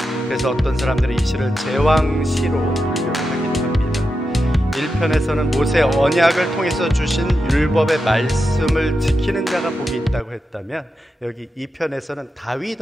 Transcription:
Already playing: B2 G#3 B3 D#4 F#4 A#4
0.00 clap, closed hi-hat
0.39 muted fingered electric bass stroke, closed hi-hat
0.59 B1, kick
0.79 closed hi-hat
0.98 kick
1.18 F#2, kick, closed hi-hat
1.38 G#2
1.57 clap, closed hi-hat
1.78 G#1
1.96 E3 B3 C#4 E4, kick, closed hi-hat
2.01 G#4
2.37 closed hi-hat
2.76 closed hi-hat
2.96 closed hi-hat
3.15 clap, closed hi-hat
3.55 muted fingered electric bass stroke, closed hi-hat
3.75 G#1, kick
3.94 closed hi-hat
4.34 B1, closed hi-hat
4.54 F#2, kick
4.73 clap, closed hi-hat
4.94 G#2
5.11 G#1 B2 G#3 B3 D#4 F#4 A#4, kick, closed hi-hat
5.17 A#4
5.53 closed hi-hat
5.92 closed hi-hat
6.12 closed hi-hat
6.31 clap, closed hi-hat
6.71 muted fingered electric bass stroke, closed hi-hat
6.91 B1, kick
7.11 closed hi-hat
7.30 kick
7.49 D#2, kick, closed hi-hat
7.70 G#2
7.89 clap, closed hi-hat
8.09 A#2
8.29 F#1, closed hi-hat
8.67 G#1 B3 D#4 F#4, kick, closed hi-hat
8.72 A#4
9.08 kick, closed hi-hat
9.48 clap, closed hi-hat
9.87 muted fingered electric bass stroke, closed hi-hat
10.07 B1, kick

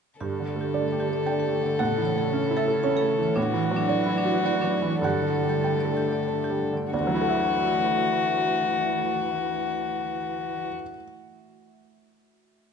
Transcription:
0.19 G2 D3 A3 D4 G4 A4 D5
0.40 D3
0.47 D5
0.56 A3
0.61 G4
0.74 D4 D5
0.88 D5
0.92 G4
1.00 G4
1.09 A4 D5
1.26 D4 G5 A5
1.40 G4
1.45 A3
1.63 D3 D5
1.79 A2 C#3 E4 A4 C#5 F#5
1.98 E3
2.05 C#5
2.16 A3 A4
2.33 C#4
2.44 C#5
2.51 E4
2.57 A4 E5
2.68 A4 C#5
2.83 C#4 C#5 A5
2.97 A4
3.02 A3
3.19 E3
3.23 C#5
3.36 A2 E3 F#3 D4 F#4 D5
3.54 E3
3.63 F#4
3.71 F#3
3.76 D4
3.88 D4 D5
4.04 E4 F#4
4.18 D4
4.25 F#4
4.31 F#4
4.44 D4 D5 F#5
4.61 F#3 D4
4.82 E3
4.90 F#4
5.02 G2 D3 A3 D4 G4 A4 F#5
5.22 D3
5.35 D5
5.43 G3
5.49 G4
5.64 D4 G5
5.80 D5
5.85 A4
5.97 G4
6.07 G4
6.13 D5
6.28 D4 A5
6.44 G4
6.50 G3
6.73 D3
6.77 D5
6.92 D2 E3 A3 F#4 D5 E5
7.00 D3
7.07 F#3
7.15 E4
7.21 A4
7.29 E5

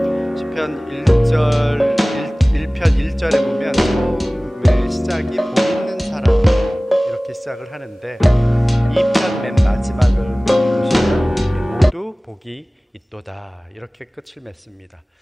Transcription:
Already playing: D#2 F#3 A#3 C#4 F#4 C#5
1.05 A#1 G#3 A#3 C#4 A#4, kick, closed hi-hat
1.10 F4
1.52 closed hi-hat
1.80 C#5
1.98 snare, clap, closed hi-hat
2.41 C2, kick, closed hi-hat
2.85 C2, kick, closed hi-hat
3.30 G#3 C4 C#4 C#5, closed hi-hat
3.34 G#4
3.74 E1 G3 B3 D4, closed hi-hat
3.78 F#4, snare, clap
4.20 F#1, closed hi-hat
4.63 D#2 F#3 A#3 C#4, kick, closed hi-hat
4.67 F4 D#5
5.10 closed hi-hat
5.38 D#5
5.56 C#5, snare, clap, closed hi-hat
6.00 C#2, closed hi-hat
6.25 A#4, kick
6.44 C5, kick, snare
6.91 C#5
8.20 A#1 A#2 G#3 A#3 C#4, kick, closed hi-hat
8.25 F4 D#5
8.69 closed hi-hat
8.96 C#5
9.15 snare, clap, closed hi-hat
9.57 C2, kick, closed hi-hat
10.02 C2, kick, closed hi-hat
10.46 A#2 G#3 C4 C#4 C5, closed hi-hat
10.51 F4
10.90 E1 E2 F#3 B3 D4, closed hi-hat
10.95 G3 F#4, snare, clap
11.37 F#1, closed hi-hat
11.80 D#2 F#3 A#3 C#4, kick, closed hi-hat
11.84 F4 D#5

